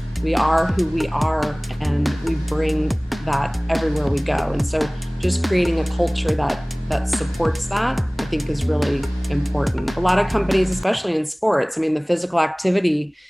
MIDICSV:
0, 0, Header, 1, 3, 480
1, 0, Start_track
1, 0, Tempo, 422535
1, 1380, Time_signature, 4, 2, 24, 8
1, 12309, End_track
2, 0, Start_track
2, 0, Title_t, "Sub bass"
2, 0, Program_c, 0, 38
2, 0, Note_on_c, 0, 27, 90
2, 162, Note_off_c, 0, 27, 0
2, 181, Note_on_c, 0, 34, 97
2, 643, Note_off_c, 0, 34, 0
2, 660, Note_on_c, 0, 27, 94
2, 1362, Note_off_c, 0, 27, 0
2, 1379, Note_on_c, 0, 27, 96
2, 2081, Note_off_c, 0, 27, 0
2, 2099, Note_on_c, 0, 39, 94
2, 2562, Note_off_c, 0, 39, 0
2, 2580, Note_on_c, 0, 34, 94
2, 3282, Note_off_c, 0, 34, 0
2, 3300, Note_on_c, 0, 27, 94
2, 4002, Note_off_c, 0, 27, 0
2, 4021, Note_on_c, 0, 34, 95
2, 4963, Note_off_c, 0, 34, 0
2, 4981, Note_on_c, 0, 30, 99
2, 5202, Note_off_c, 0, 30, 0
2, 5221, Note_on_c, 0, 28, 95
2, 5922, Note_off_c, 0, 28, 0
2, 5941, Note_on_c, 0, 40, 95
2, 6402, Note_off_c, 0, 40, 0
2, 6419, Note_on_c, 0, 35, 97
2, 7121, Note_off_c, 0, 35, 0
2, 7140, Note_on_c, 0, 28, 95
2, 7842, Note_off_c, 0, 28, 0
2, 7859, Note_on_c, 0, 35, 98
2, 8321, Note_off_c, 0, 35, 0
2, 8338, Note_on_c, 0, 28, 95
2, 9041, Note_off_c, 0, 28, 0
2, 9060, Note_on_c, 0, 28, 93
2, 9762, Note_off_c, 0, 28, 0
2, 9783, Note_on_c, 0, 40, 96
2, 10244, Note_off_c, 0, 40, 0
2, 10260, Note_on_c, 0, 35, 93
2, 10962, Note_off_c, 0, 35, 0
2, 10980, Note_on_c, 0, 28, 94
2, 11682, Note_off_c, 0, 28, 0
2, 11702, Note_on_c, 0, 32, 97
2, 12163, Note_off_c, 0, 32, 0
2, 12181, Note_on_c, 0, 28, 94
2, 12309, Note_off_c, 0, 28, 0
2, 12309, End_track
3, 0, Start_track
3, 0, Title_t, "Drums"
3, 178, Note_on_c, 9, 42, 52
3, 292, Note_off_c, 9, 42, 0
3, 418, Note_on_c, 9, 38, 119
3, 418, Note_on_c, 9, 42, 77
3, 532, Note_off_c, 9, 38, 0
3, 532, Note_off_c, 9, 42, 0
3, 658, Note_on_c, 9, 42, 52
3, 772, Note_off_c, 9, 42, 0
3, 785, Note_on_c, 9, 36, 101
3, 898, Note_off_c, 9, 36, 0
3, 898, Note_on_c, 9, 42, 76
3, 1011, Note_off_c, 9, 42, 0
3, 1140, Note_on_c, 9, 37, 57
3, 1140, Note_on_c, 9, 42, 50
3, 1253, Note_off_c, 9, 37, 0
3, 1253, Note_off_c, 9, 42, 0
3, 1379, Note_on_c, 9, 36, 126
3, 1379, Note_on_c, 9, 42, 75
3, 1493, Note_off_c, 9, 36, 0
3, 1493, Note_off_c, 9, 42, 0
3, 1620, Note_on_c, 9, 37, 54
3, 1620, Note_on_c, 9, 38, 64
3, 1620, Note_on_c, 9, 42, 50
3, 1733, Note_off_c, 9, 37, 0
3, 1733, Note_off_c, 9, 38, 0
3, 1733, Note_off_c, 9, 42, 0
3, 1860, Note_on_c, 9, 42, 76
3, 1973, Note_off_c, 9, 42, 0
3, 2100, Note_on_c, 9, 42, 50
3, 2213, Note_off_c, 9, 42, 0
3, 2338, Note_on_c, 9, 38, 122
3, 2338, Note_on_c, 9, 42, 74
3, 2451, Note_off_c, 9, 38, 0
3, 2451, Note_off_c, 9, 42, 0
3, 2578, Note_on_c, 9, 37, 53
3, 2578, Note_on_c, 9, 42, 52
3, 2692, Note_off_c, 9, 37, 0
3, 2692, Note_off_c, 9, 42, 0
3, 2818, Note_on_c, 9, 42, 76
3, 2932, Note_off_c, 9, 42, 0
3, 3059, Note_on_c, 9, 42, 47
3, 3172, Note_off_c, 9, 42, 0
3, 3300, Note_on_c, 9, 36, 123
3, 3300, Note_on_c, 9, 42, 69
3, 3413, Note_off_c, 9, 36, 0
3, 3413, Note_off_c, 9, 42, 0
3, 3541, Note_on_c, 9, 37, 55
3, 3541, Note_on_c, 9, 38, 64
3, 3541, Note_on_c, 9, 42, 51
3, 3655, Note_off_c, 9, 37, 0
3, 3655, Note_off_c, 9, 38, 0
3, 3655, Note_off_c, 9, 42, 0
3, 3781, Note_on_c, 9, 42, 74
3, 3894, Note_off_c, 9, 42, 0
3, 4022, Note_on_c, 9, 42, 49
3, 4135, Note_off_c, 9, 42, 0
3, 4260, Note_on_c, 9, 38, 117
3, 4260, Note_on_c, 9, 42, 73
3, 4374, Note_off_c, 9, 38, 0
3, 4374, Note_off_c, 9, 42, 0
3, 4501, Note_on_c, 9, 42, 48
3, 4615, Note_off_c, 9, 42, 0
3, 4625, Note_on_c, 9, 36, 105
3, 4739, Note_off_c, 9, 36, 0
3, 4741, Note_on_c, 9, 42, 74
3, 4855, Note_off_c, 9, 42, 0
3, 4980, Note_on_c, 9, 37, 60
3, 4980, Note_on_c, 9, 42, 48
3, 5094, Note_off_c, 9, 37, 0
3, 5094, Note_off_c, 9, 42, 0
3, 5220, Note_on_c, 9, 36, 121
3, 5222, Note_on_c, 9, 42, 73
3, 5334, Note_off_c, 9, 36, 0
3, 5335, Note_off_c, 9, 42, 0
3, 5463, Note_on_c, 9, 37, 55
3, 5463, Note_on_c, 9, 38, 60
3, 5463, Note_on_c, 9, 42, 49
3, 5576, Note_off_c, 9, 37, 0
3, 5576, Note_off_c, 9, 38, 0
3, 5576, Note_off_c, 9, 42, 0
3, 5702, Note_on_c, 9, 42, 73
3, 5816, Note_off_c, 9, 42, 0
3, 5941, Note_on_c, 9, 42, 50
3, 6054, Note_off_c, 9, 42, 0
3, 6181, Note_on_c, 9, 38, 118
3, 6181, Note_on_c, 9, 42, 72
3, 6295, Note_off_c, 9, 38, 0
3, 6295, Note_off_c, 9, 42, 0
3, 6420, Note_on_c, 9, 37, 55
3, 6420, Note_on_c, 9, 42, 49
3, 6533, Note_off_c, 9, 37, 0
3, 6533, Note_off_c, 9, 42, 0
3, 6660, Note_on_c, 9, 42, 75
3, 6774, Note_off_c, 9, 42, 0
3, 6900, Note_on_c, 9, 42, 49
3, 7014, Note_off_c, 9, 42, 0
3, 7140, Note_on_c, 9, 36, 117
3, 7141, Note_on_c, 9, 42, 78
3, 7253, Note_off_c, 9, 36, 0
3, 7254, Note_off_c, 9, 42, 0
3, 7380, Note_on_c, 9, 37, 52
3, 7380, Note_on_c, 9, 38, 59
3, 7380, Note_on_c, 9, 42, 52
3, 7494, Note_off_c, 9, 37, 0
3, 7494, Note_off_c, 9, 38, 0
3, 7494, Note_off_c, 9, 42, 0
3, 7620, Note_on_c, 9, 42, 75
3, 7734, Note_off_c, 9, 42, 0
3, 7860, Note_on_c, 9, 42, 50
3, 7974, Note_off_c, 9, 42, 0
3, 8101, Note_on_c, 9, 38, 112
3, 8101, Note_on_c, 9, 42, 75
3, 8215, Note_off_c, 9, 38, 0
3, 8215, Note_off_c, 9, 42, 0
3, 8341, Note_on_c, 9, 42, 51
3, 8454, Note_off_c, 9, 42, 0
3, 8465, Note_on_c, 9, 36, 101
3, 8579, Note_off_c, 9, 36, 0
3, 8580, Note_on_c, 9, 42, 78
3, 8693, Note_off_c, 9, 42, 0
3, 8820, Note_on_c, 9, 37, 59
3, 8820, Note_on_c, 9, 42, 51
3, 8934, Note_off_c, 9, 37, 0
3, 8934, Note_off_c, 9, 42, 0
3, 9061, Note_on_c, 9, 36, 114
3, 9061, Note_on_c, 9, 42, 77
3, 9174, Note_off_c, 9, 36, 0
3, 9175, Note_off_c, 9, 42, 0
3, 9303, Note_on_c, 9, 37, 51
3, 9303, Note_on_c, 9, 38, 59
3, 9303, Note_on_c, 9, 42, 56
3, 9417, Note_off_c, 9, 37, 0
3, 9417, Note_off_c, 9, 38, 0
3, 9417, Note_off_c, 9, 42, 0
3, 9542, Note_on_c, 9, 42, 78
3, 9655, Note_off_c, 9, 42, 0
3, 9781, Note_on_c, 9, 42, 54
3, 9895, Note_off_c, 9, 42, 0
3, 10022, Note_on_c, 9, 38, 114
3, 10022, Note_on_c, 9, 42, 80
3, 10136, Note_off_c, 9, 38, 0
3, 10136, Note_off_c, 9, 42, 0
3, 10262, Note_on_c, 9, 37, 51
3, 10262, Note_on_c, 9, 42, 53
3, 10376, Note_off_c, 9, 37, 0
3, 10376, Note_off_c, 9, 42, 0
3, 10502, Note_on_c, 9, 42, 80
3, 10615, Note_off_c, 9, 42, 0
3, 10743, Note_on_c, 9, 42, 53
3, 10857, Note_off_c, 9, 42, 0
3, 10980, Note_on_c, 9, 36, 115
3, 10983, Note_on_c, 9, 42, 80
3, 11094, Note_off_c, 9, 36, 0
3, 11097, Note_off_c, 9, 42, 0
3, 11108, Note_on_c, 9, 37, 55
3, 11222, Note_off_c, 9, 37, 0
3, 11222, Note_on_c, 9, 37, 50
3, 11222, Note_on_c, 9, 38, 59
3, 11222, Note_on_c, 9, 42, 55
3, 11336, Note_off_c, 9, 37, 0
3, 11336, Note_off_c, 9, 38, 0
3, 11336, Note_off_c, 9, 42, 0
3, 11461, Note_on_c, 9, 42, 81
3, 11575, Note_off_c, 9, 42, 0
3, 11703, Note_on_c, 9, 42, 55
3, 11816, Note_off_c, 9, 42, 0
3, 11942, Note_on_c, 9, 38, 110
3, 11942, Note_on_c, 9, 42, 81
3, 12055, Note_off_c, 9, 38, 0
3, 12055, Note_off_c, 9, 42, 0
3, 12181, Note_on_c, 9, 42, 55
3, 12295, Note_off_c, 9, 42, 0
3, 12309, End_track
0, 0, End_of_file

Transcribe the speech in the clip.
we are who we are and we bring that everywhere we go. And so just creating a culture that that supports that i think is really important. A lot of companies especially in sports i mean the physical activity